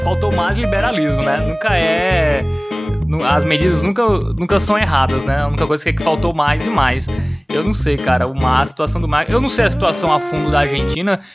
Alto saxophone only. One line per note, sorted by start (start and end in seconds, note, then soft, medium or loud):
0.00 0.29 C5 medium
0.33 0.46 C5 loud
0.63 0.90 D#5 loud
0.93 1.72 D#5 loud
1.71 1.82 G#4 medium
1.82 2.10 A4 medium
2.12 2.43 A4 medium
2.42 3.01 G#4 medium
3.29 3.86 C5 loud
9.58 9.69 D4 medium
9.67 9.77 C4 medium
9.76 10.06 D4 medium
10.06 10.62 F4 medium
10.65 10.80 G#4 loud
10.78 10.95 A#4 loud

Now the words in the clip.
Faltou mais liberalismo, né? Nunca é. As medidas nunca, nunca são erradas, né? A única coisa é que faltou mais e mais. Eu não sei, cara, uma, a situação do mar. Eu não sei a situação a fundo da Argentina.